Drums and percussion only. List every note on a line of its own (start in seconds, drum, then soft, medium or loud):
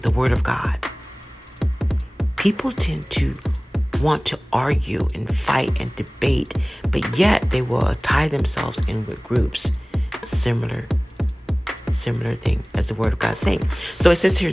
0.02 closed hi-hat medium
0.07 kick loud
0.07 closed hi-hat medium
0.26 kick loud
0.26 closed hi-hat medium
0.36 kick medium
0.45 closed hi-hat medium
0.65 kick medium
0.65 closed hi-hat medium
0.84 clap loud
0.84 closed hi-hat medium
1.03 closed hi-hat medium
1.23 closed hi-hat medium
1.42 closed hi-hat soft
1.47 closed hi-hat medium
1.52 closed hi-hat medium
1.57 closed hi-hat medium
1.62 kick loud
1.62 closed hi-hat medium
1.81 kick loud
1.81 closed hi-hat medium
1.91 kick medium
2.00 closed hi-hat medium
2.20 kick medium
2.20 closed hi-hat medium
2.39 clap loud
2.39 closed hi-hat medium
2.58 closed hi-hat medium
2.78 kick medium
2.78 closed hi-hat medium
2.97 closed hi-hat soft
3.02 closed hi-hat medium
3.07 closed hi-hat medium
3.12 closed hi-hat medium
3.16 kick loud
3.16 closed hi-hat medium
3.36 closed hi-hat medium
3.45 kick medium
3.55 closed hi-hat medium
3.75 kick medium
3.75 closed hi-hat medium
3.94 kick loud
3.94 snare medium
4.71 kick loud
4.71 closed hi-hat medium
4.91 closed hi-hat medium
4.97 kick medium
4.97 closed hi-hat medium
5.04 closed hi-hat medium
5.10 closed hi-hat medium
5.29 kick medium
5.29 closed hi-hat medium
5.49 clap loud
5.49 closed hi-hat medium
5.58 closed hi-hat medium
5.68 kick loud
5.68 closed hi-hat soft
5.73 closed hi-hat medium
5.78 closed hi-hat medium
5.83 closed hi-hat medium
5.87 closed hi-hat medium
6.07 closed hi-hat medium
6.26 kick loud
6.26 closed hi-hat medium
6.45 closed hi-hat medium
6.55 kick medium
6.64 closed hi-hat medium
6.84 kick medium
6.84 closed hi-hat medium
7.03 clap loud
7.03 closed hi-hat medium
7.13 cross-stick loud
7.23 kick loud
7.23 closed hi-hat medium
7.29 closed hi-hat medium
7.36 closed hi-hat soft
7.42 kick medium
7.42 closed hi-hat medium
7.52 clap medium
7.62 closed hi-hat soft
7.71 closed hi-hat medium
7.81 kick loud
7.81 closed hi-hat medium
8.00 closed hi-hat medium
8.07 kick medium
8.07 closed hi-hat medium
8.13 closed hi-hat medium
8.19 closed hi-hat medium
8.39 kick loud
8.39 closed hi-hat medium
8.58 clap loud
8.58 closed hi-hat medium
8.68 closed hi-hat medium
8.78 kick loud
8.78 closed hi-hat soft
8.83 closed hi-hat medium
8.87 closed hi-hat medium
8.92 closed hi-hat medium
8.97 closed hi-hat medium
9.17 closed hi-hat medium
9.36 kick loud
9.36 closed hi-hat medium
9.55 closed hi-hat medium
9.65 kick medium
9.74 closed hi-hat medium
9.94 kick medium
9.94 closed hi-hat medium
10.13 clap loud
10.13 closed hi-hat medium
10.23 cross-stick loud
10.32 kick loud
10.32 closed hi-hat medium
10.91 kick loud
10.91 closed hi-hat medium
11.10 closed hi-hat medium
11.16 kick medium
11.16 closed hi-hat medium
11.23 closed hi-hat medium
11.29 closed hi-hat medium
11.49 kick medium
11.49 closed hi-hat medium
11.68 clap loud
11.68 closed hi-hat medium
11.78 closed hi-hat medium
11.87 kick loud
11.87 closed hi-hat soft
11.92 closed hi-hat soft
11.97 closed hi-hat medium
12.02 closed hi-hat medium
12.07 closed hi-hat medium
12.26 closed hi-hat medium
12.45 kick loud
12.45 closed hi-hat medium
12.65 closed hi-hat medium
12.74 kick medium
12.84 closed hi-hat medium
13.04 kick medium
13.04 closed hi-hat medium
13.23 clap loud
13.23 closed hi-hat medium
13.33 cross-stick loud
13.42 kick loud
13.42 closed hi-hat medium
13.49 closed hi-hat medium
13.55 closed hi-hat soft
13.61 kick medium
13.61 closed hi-hat medium
13.71 clap medium
13.81 closed hi-hat soft
13.91 closed hi-hat medium
14.00 kick loud
14.00 closed hi-hat medium
14.20 closed hi-hat medium
14.26 kick medium
14.26 closed hi-hat medium
14.33 closed hi-hat medium
14.39 closed hi-hat medium